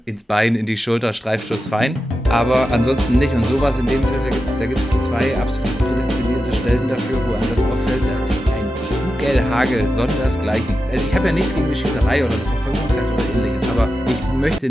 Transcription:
1.37 snare
1.51 snare
1.66 high tom
1.80 high tom
1.96 mid tom
2.11 floor tom
2.25 fingered electric bass C2, upright piano C3 D4 E4 A4 C5, tonewheel organ E3 C4 D4 A4, kick, closed hi-hat
2.54 snare, closed hi-hat
2.69 fingered electric bass D2, upright piano D4 E4 A4 C5, closed hi-hat
2.98 kick, snare, closed hi-hat
3.13 fingered electric bass E2, upright piano D4 E4 A4 C5, kick, closed hi-hat
3.42 snare, closed hi-hat
3.58 fingered electric bass G1, upright piano A5 C6, closed hi-hat
3.87 upright piano C5 E5, snare, closed hi-hat
4.03 fingered electric bass A1, upright piano A2 C4 D4 G4 B4, tonewheel organ G3 B3 D4 B4, kick, closed hi-hat
4.10 tonewheel organ C4
4.31 snare, closed hi-hat
4.46 fingered electric bass C2, upright piano C4 D4 G4 D5, closed hi-hat
4.76 kick, snare, closed hi-hat
4.91 fingered electric bass E2, upright piano C4 D4 G4 B4, clean electric guitar A4 C5, kick, closed hi-hat
5.20 clean electric guitar B4 D5, snare, closed hi-hat
5.35 fingered electric bass G1, upright piano C4 D4 G4 D5, clean electric guitar A4, closed hi-hat
5.65 snare, closed hi-hat
5.79 fingered electric bass A1, upright piano A2 C4 E4 F#4 B4, tonewheel organ F#3 C4 E4 B4, kick, closed hi-hat
6.09 snare, closed hi-hat
6.23 fingered electric bass B1, upright piano C4 E4 F#4 B4, closed hi-hat
6.52 kick, snare, closed hi-hat
6.68 fingered electric bass A2, upright piano C4 E4 F#4 B4, kick, closed hi-hat
6.97 snare, closed hi-hat
7.12 fingered electric bass F#1, upright piano C4 E4 F#4 B4, closed hi-hat
7.42 snare, closed hi-hat
7.56 fingered electric bass G1, upright piano G2 C4 F4 G4 A4, tonewheel organ G3 C4 F4 A4, kick, closed hi-hat
7.87 snare, closed hi-hat
8.01 fingered electric bass A1, upright piano C4 F4 G4 B4, kick, closed hi-hat
8.30 kick, snare, closed hi-hat
8.45 fingered electric bass D2, upright piano C4 F4 G4 C5, clean electric guitar C5 E5, kick, snare
8.75 clean electric guitar A4 C5, snare
8.82 snare
8.90 fingered electric bass B1, upright piano C4 F4 G4 A4, clean electric guitar F4 A4, snare
9.19 snare
9.28 snare
9.34 fingered electric bass C2, upright piano C3 C4 D4 E4 A4, tonewheel organ E3 C4 D4 A4, kick, closed hi-hat
9.64 snare, closed hi-hat
9.79 fingered electric bass A1, upright piano C4 D4 E4 C5, closed hi-hat
10.08 upright piano C4 D4 E4 C5, snare, closed hi-hat
10.24 fingered electric bass E2, upright piano C4 D4 E4 A4, kick, closed hi-hat
10.52 tonewheel organ G4, snare, closed hi-hat
10.67 fingered electric bass G1, tonewheel organ C5, upright piano C5 E5, closed hi-hat
10.97 tonewheel organ A4, upright piano A4 C5, snare, closed hi-hat
11.12 fingered electric bass A1, upright piano A2 C4 D4 G4 B4, tonewheel organ G3 C4 D4 B4, kick, closed hi-hat
11.41 snare, closed hi-hat
11.56 fingered electric bass B1, upright piano C4 D4 G4 D5, closed hi-hat
11.84 upright piano C4 D4 G4 A4, tonewheel organ D5, snare, closed hi-hat
12.00 fingered electric bass E2, upright piano C4 D4 G4 B4, tonewheel organ E5, kick, closed hi-hat
12.29 snare, closed hi-hat
12.44 fingered electric bass G1, tonewheel organ A4 G5, upright piano G5 B5, closed hi-hat
12.74 tonewheel organ C5, upright piano E5 G5, snare, closed hi-hat
12.89 fingered electric bass A1, upright piano A2 C4 E4 F#4 B4, tonewheel organ F#3 C4 E4 B4, kick, closed hi-hat
13.18 snare, closed hi-hat
13.33 fingered electric bass B1, upright piano C4 E4 F#4 C5, closed hi-hat
13.62 upright piano C4 E4 F#4 B4, snare, closed hi-hat
13.78 fingered electric bass C2, upright piano C4 E4 F#4 B4, kick, closed hi-hat
14.06 upright piano D5 F#5, snare, closed hi-hat
14.22 fingered electric bass F#1, upright piano F#5 A5, closed hi-hat
14.51 upright piano C5 E5, snare, closed hi-hat

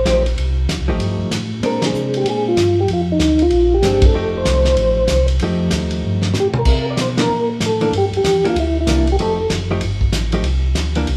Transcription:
Already playing: tonewheel organ C5
0.05 tonewheel organ A#1, hollow-body jazz guitar F3 A3 D#4 G4, snare, hi-hat pedal, ride
0.26 ride
0.36 tonewheel organ C2, ride
0.68 tonewheel organ D#2, snare, hi-hat pedal, ride
0.79 tonewheel organ C2
0.88 tonewheel organ A1, hollow-body jazz guitar F3 A3 D#4 G4
0.99 tonewheel organ G2, ride
1.18 tonewheel organ G2
1.30 tonewheel organ A2, snare, hi-hat pedal, ride
1.60 tonewheel organ A#2, hollow-body jazz guitar G#3 C4 D4, ride
1.66 tonewheel organ A#4
1.82 snare, ride
1.86 tonewheel organ G#4
1.93 tonewheel organ C3, hi-hat pedal
2.14 tonewheel organ G4, ride
2.24 tonewheel organ A#2, ride
2.30 tonewheel organ G#4
2.48 tonewheel organ F4
2.56 tonewheel organ G2, snare, hi-hat pedal, ride
2.80 tonewheel organ G4
2.88 tonewheel organ F2, ride
2.93 tonewheel organ F4
3.12 tonewheel organ D#4
3.19 tonewheel organ D2, snare, hi-hat pedal, ride
3.39 tonewheel organ F4, ride
3.50 tonewheel organ A#1, ride
3.74 tonewheel organ G4
3.82 tonewheel organ G1, hollow-body jazz guitar G#3 C4 D4, snare, hi-hat pedal, ride
4.02 tonewheel organ A4, kick, ride
4.14 tonewheel organ F1, hollow-body jazz guitar F3 A3 D#4 G4
4.37 tonewheel organ C5
4.45 tonewheel organ C2, snare, hi-hat pedal, ride
4.65 snare, ride
4.77 tonewheel organ A1, ride
5.08 tonewheel organ C2, snare, hi-hat pedal, ride
5.28 ride
5.39 tonewheel organ F2, hollow-body jazz guitar F3 A3, ride
5.44 hollow-body jazz guitar D#4 G4
5.71 tonewheel organ D#2, snare, hi-hat pedal, ride
5.91 ride
6.04 tonewheel organ G2
6.22 snare
6.34 tonewheel organ A2, snare, hi-hat pedal
6.40 tonewheel organ G4
6.54 tonewheel organ A2, mid tom
6.59 tonewheel organ A#4
6.65 tonewheel organ C3, kick, crash
6.90 tonewheel organ D5
6.97 tonewheel organ B2, snare, hi-hat pedal, ride
7.01 tonewheel organ C5
7.17 hollow-body jazz guitar E3 A#3 D4, snare, ride
7.22 tonewheel organ A#4
7.30 tonewheel organ A#2
7.60 tonewheel organ A2, snare, hi-hat pedal, ride
7.66 tonewheel organ A4
7.81 hollow-body jazz guitar E3 A#3 D4, ride
7.91 tonewheel organ G2, ride
7.98 tonewheel organ G4
8.12 tonewheel organ G2, ride
8.17 tonewheel organ G4
8.24 tonewheel organ E2, snare, hi-hat pedal, ride
8.45 hollow-body jazz guitar E3 A#3 D4, ride
8.50 tonewheel organ F4
8.56 tonewheel organ D2, ride
8.60 tonewheel organ E4
8.81 tonewheel organ E4
8.87 tonewheel organ C2, hollow-body jazz guitar E3 A#3 D4, snare, hi-hat pedal, ride
9.07 ride
9.12 tonewheel organ G4
9.19 tonewheel organ F1 A4, hollow-body jazz guitar F3 A3 D#4 G4, ride
9.49 tonewheel organ F#1, snare, hi-hat pedal, ride
9.71 hollow-body jazz guitar F3 A3 D#4 G4
9.81 tonewheel organ G1, ride
10.01 kick
10.12 tonewheel organ A1, snare, hi-hat pedal, ride
10.32 hollow-body jazz guitar F3 A3 D#4 G4, ride
10.43 tonewheel organ C2, ride
10.75 tonewheel organ D2, snare, hi-hat pedal, ride
10.95 hollow-body jazz guitar E3 A#3 D4, ride
11.07 tonewheel organ C2, ride

